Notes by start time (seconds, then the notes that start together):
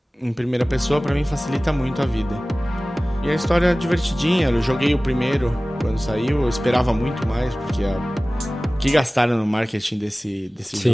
0.61 G2 F3 G3 A#3, kick
1.08 kick
1.32 F3 G3 A#3
1.55 kick
2.03 kick
2.50 F3 G3 A#3, kick
2.97 kick
3.21 F3 G3 A#3
3.44 kick
3.92 kick
4.15 F3 G3 A#3
4.39 D#3 G3 A#3, kick
4.86 kick
5.10 D#3 G3 A#3
5.33 kick
5.81 kick
6.28 D#3 G3 A#3, kick
6.75 kick
6.99 D#3 G3 A#3
7.22 kick
7.69 kick
7.81 D#3 G3 A#3
8.17 D3 A3 B3, kick
8.40 open hi-hat
8.64 kick
8.88 D3 A3 B3, open hi-hat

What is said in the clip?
em primeira pessoa para mim facilita muito a vida. E a história é divertidinha. Eu joguei o primeiro quando saiu, eu esperava muito mais porque a, o que gastaram no marketing desse desse Sim.